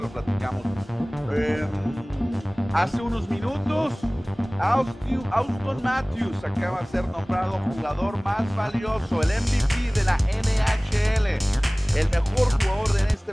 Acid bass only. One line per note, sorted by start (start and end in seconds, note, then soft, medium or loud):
0.03 0.07 A#2 medium
0.16 0.22 G1 medium
0.27 0.38 G2 loud
0.40 0.47 G2 medium
0.52 0.59 G2 medium
0.65 0.74 G2 medium
0.76 0.83 G2 medium
0.89 1.02 A#2 medium
1.00 1.04 G3 loud
1.13 1.26 D3 medium
1.24 1.39 G2 medium
1.37 1.43 G1 medium
1.48 1.55 G2 medium
1.61 1.71 G2 medium
1.73 1.87 G2 medium
1.85 1.92 D3 medium
1.97 2.01 A#2 medium
2.10 2.23 G1 medium
2.21 2.28 G2 medium
2.34 2.40 G2 medium
2.45 2.52 G2 medium
2.58 2.67 G2 medium
2.69 2.84 G2 medium
2.82 2.89 D3 medium
2.93 2.98 A#2 medium
3.06 3.19 G1 medium
3.18 3.25 G2 medium
3.31 3.37 G2 medium
3.42 3.49 G2 medium
3.55 3.64 G2 medium
3.66 3.81 G2 medium
3.79 3.85 D3 medium
3.90 3.95 A#2 medium
4.03 4.16 G1 medium
4.15 4.22 G2 medium
4.27 4.34 G2 medium
4.39 4.46 G2 medium
4.52 4.61 G2 medium
4.63 4.77 G2 medium
4.76 4.82 D3 medium
4.87 4.91 A#2 medium
5.00 5.13 G1 medium
5.11 5.19 G2 medium
5.24 5.30 G2 medium
5.36 5.43 G2 medium
5.49 5.58 G2 medium
5.60 5.74 G2 medium
5.73 5.79 D3 medium
5.84 5.88 A#2 medium
5.97 6.10 G1 medium
6.08 6.15 G2 medium
6.21 6.27 G2 medium
6.32 6.40 G2 medium
6.45 6.55 G2 medium
6.57 6.71 G2 medium
6.69 6.76 D3 medium
6.81 6.85 A#2 medium
6.94 7.06 G1 medium
7.05 7.12 G2 medium
7.18 7.24 G2 medium
7.29 7.36 G2 medium
7.42 7.51 G2 medium
7.53 7.68 G2 medium
7.66 7.72 D3 medium
7.78 7.82 A#2 medium
7.91 8.03 G1 medium
8.02 8.09 G2 medium
8.15 8.21 G2 medium
8.26 8.33 G2 medium
8.39 8.48 G2 medium
8.50 8.64 G2 medium
8.63 8.69 D3 medium
8.74 8.79 A#2 medium
8.87 9.00 G1 medium
8.98 9.06 G2 medium
9.12 9.18 G2 medium
9.22 9.30 G2 medium
9.36 9.45 G2 medium
9.47 9.61 G2 medium
9.60 9.66 D3 medium
9.71 9.75 A#2 medium
9.84 9.97 G1 medium
9.95 10.02 G2 medium
10.08 10.14 G2 medium
10.19 10.27 G2 medium
10.32 10.42 G2 medium
10.44 10.58 G2 medium
10.56 10.63 D3 medium
10.68 10.72 A#2 medium
10.81 10.93 G1 medium
10.92 10.99 G2 medium
11.05 11.11 G2 medium
11.16 11.23 G2 medium
11.29 11.38 G2 medium
11.40 11.55 G2 medium
11.53 11.59 D3 medium
11.64 11.69 A#2 medium
11.77 11.90 G1 medium
11.89 11.96 G2 medium
12.02 12.08 G2 medium
12.13 12.20 G2 medium
12.26 12.35 G2 medium
12.37 12.52 G2 medium
12.50 12.56 D3 medium
12.61 12.66 A#2 medium
12.74 12.87 G1 medium
12.85 12.93 G2 medium
12.98 13.05 G2 medium
13.10 13.14 G2 medium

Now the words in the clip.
lo platicamos. Em, hace unos minutos Austin, Matthews acaba de ser nombrado jugador más valioso, el MVP de la NHL, el mejor jugador en este